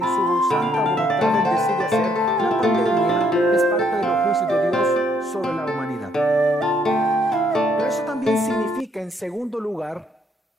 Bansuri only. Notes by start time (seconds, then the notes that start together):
0.03 B5
0.27 C6
0.50 B5
0.74 A5
0.98 F5
1.22 A5
1.45 G5
1.92 F5
2.17 A5
2.39 G5
2.64 F5
2.87 F5
3.35 C5
3.80 G5
4.04 F5
4.49 D5
4.72 C5
6.15 D5
6.62 A5
6.86 G5
7.33 F5
7.56 D5